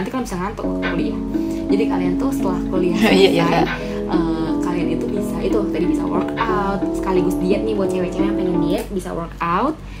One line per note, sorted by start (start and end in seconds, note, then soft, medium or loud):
0.63 2.01 F#2 soft
0.98 1.55 A3 soft
1.34 1.91 E4 soft
1.69 2.26 C#4 soft
2.04 2.61 C#3 soft
2.40 2.96 A3 soft
2.76 3.32 E4 soft
3.11 3.46 C#4 soft
3.45 4.78 E2 soft
3.80 4.34 G#3 soft
4.14 4.68 E4 soft
4.47 5.03 D4 soft
4.82 5.37 B2 soft
5.16 5.70 G#3 soft
5.50 6.03 E4 soft
5.83 6.16 D4 soft
6.14 7.47 D2 soft
6.49 7.04 F#3 soft
6.82 7.38 E4 soft
7.16 7.72 D4 soft
7.52 8.07 A2 soft
7.85 8.40 F#3 soft
8.19 8.75 E4 soft
8.54 8.76 D4 soft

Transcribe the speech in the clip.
Nanti kalian bisa ngantuk waktu kuliah. Jadi kalian tuh setelah kuliah selesai iya, iya, uh, kalian itu bisa itu tadi bisa workout sekaligus diet nih buat cewek-cewek yang pengen diet bisa workout